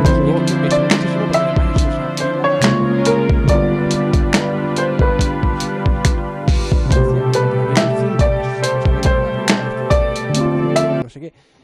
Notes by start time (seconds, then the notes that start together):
Already playing: E4
0.01 D3 F3 D4 C5
0.05 C4 C5, kick, closed hi-hat
0.11 E4
0.48 closed hi-hat
0.71 D5, closed hi-hat
0.90 finger snap, snare, closed hi-hat
1.33 E5, closed hi-hat
1.56 kick
1.76 kick, closed hi-hat
2.17 C5, closed hi-hat
2.44 C#5
2.60 C3 G#3 A#3 C#4 F4 A#4, finger snap, snare, closed hi-hat
2.64 C#3 F4, finger snap
3.05 A#4, closed hi-hat
3.29 kick
3.44 D3 G3, kick
3.48 G3 B3 D4 F4 B4 D5, closed hi-hat
3.55 F4
3.91 closed hi-hat
4.13 kick, closed hi-hat
4.33 finger snap, snare, closed hi-hat
4.76 C5, closed hi-hat
4.99 B4, kick
5.19 kick, closed hi-hat
5.43 kick
5.60 closed hi-hat
5.86 kick
6.05 finger snap, kick, closed hi-hat
6.48 kick, open hi-hat
6.72 kick
6.86 C3 A3
6.91 B2 G3 A3 G4 A4 C5, kick, closed hi-hat
6.97 G4
7.34 B4, closed hi-hat
7.76 E5, finger snap, snare, closed hi-hat
8.19 D5, kick, closed hi-hat
8.63 C5, closed hi-hat
8.85 kick
9.03 C5, kick, closed hi-hat
9.48 finger snap, snare, closed hi-hat
9.50 finger snap
9.90 D5, kick, closed hi-hat
10.16 closed hi-hat
10.30 D3 A3
10.34 F3 C4 D5, closed hi-hat
10.41 F4
10.76 E5, closed hi-hat